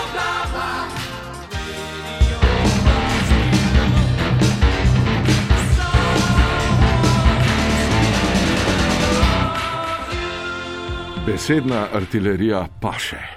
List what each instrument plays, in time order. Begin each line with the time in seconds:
0.46 closed hi-hat
0.89 closed hi-hat
1.33 closed hi-hat
1.77 closed hi-hat
2.21 kick, crash
2.42 picked electric bass B0, overdriven electric guitar B1, kick
2.63 picked electric bass B0, overdriven electric guitar B1, snare, crash
2.75 picked electric bass B0, overdriven electric guitar B1
2.86 picked electric bass D1, overdriven electric guitar D2, kick
3.09 crash
3.19 picked electric bass B0, overdriven electric guitar B1
3.31 picked electric bass A1, overdriven electric guitar A2, kick
3.41 picked electric bass B0, overdriven electric guitar B1
3.52 picked electric bass B0, overdriven electric guitar B1, snare, crash
3.63 picked electric bass B0, overdriven electric guitar B1
3.74 picked electric bass D1, overdriven electric guitar D2, kick
3.86 picked electric bass B0, overdriven electric guitar B1
3.96 picked electric bass B0, overdriven electric guitar B1, kick, crash
4.19 picked electric bass E1, overdriven electric guitar E2
4.30 picked electric bass B0, overdriven electric guitar B1
4.41 picked electric bass B0, overdriven electric guitar B1, snare, crash
4.51 muted distorted electric guitar stroke, muted overdriven electric guitar stroke, muted picked electric bass stroke
4.62 picked electric bass F#1, overdriven electric guitar F#2, kick
4.84 picked electric bass B0, overdriven electric guitar B1, kick, crash
4.95 picked electric bass B0, overdriven electric guitar B1
5.06 picked electric bass A1, overdriven electric guitar A2
5.17 picked electric bass B0, overdriven electric guitar B1
5.27 picked electric bass B0, overdriven electric guitar B1, snare, crash
5.38 muted overdriven electric guitar stroke, muted distorted electric guitar stroke
5.50 picked electric bass F#1, overdriven electric guitar F#2, kick
5.61 picked electric bass B0, overdriven electric guitar B1
5.72 kick, crash
5.94 picked electric bass B0, overdriven electric guitar B1, kick
6.15 picked electric bass B0, overdriven electric guitar B1, snare, crash
6.26 picked electric bass B0, overdriven electric guitar B1
6.38 picked electric bass D1, overdriven electric guitar D2, kick
6.59 crash
6.70 picked electric bass B0, overdriven electric guitar B1
6.81 picked electric bass A1, overdriven electric guitar A2, kick
6.92 picked electric bass B0, overdriven electric guitar B1
7.03 picked electric bass B0, overdriven electric guitar B1, snare, crash
7.15 picked electric bass B0, overdriven electric guitar B1
7.25 picked electric bass D1, overdriven electric guitar D2, kick
7.36 picked electric bass B0, overdriven electric guitar B1
7.46 picked electric bass D1, overdriven electric guitar D2, snare
7.58 snare
7.70 snare
7.80 snare
7.91 picked electric bass A1, overdriven electric guitar A2, snare
8.02 snare
8.12 picked electric bass B0, overdriven electric guitar B1, snare
8.24 snare
8.35 snare
8.44 picked electric bass E1, overdriven electric guitar E2, snare
8.56 picked electric bass B0, overdriven electric guitar B1, snare
8.67 picked electric bass F#1, overdriven electric guitar F#2, snare
8.78 picked electric bass E1, overdriven electric guitar E2, snare
8.89 snare
9.00 snare
9.12 snare
9.21 picked electric bass B0, overdriven electric guitar B1 F#2 B2, kick, crash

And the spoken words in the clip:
Besedna artilerija paše,